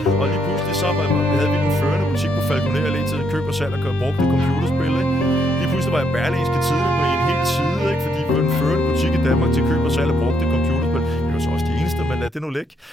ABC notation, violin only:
X:1
M:4/4
L:1/8
Q:1/4=59
K:Gphr
V:1 name="Violin"
B d c B d c B G | A c d c B A c B | c2 B2 c B A2 |]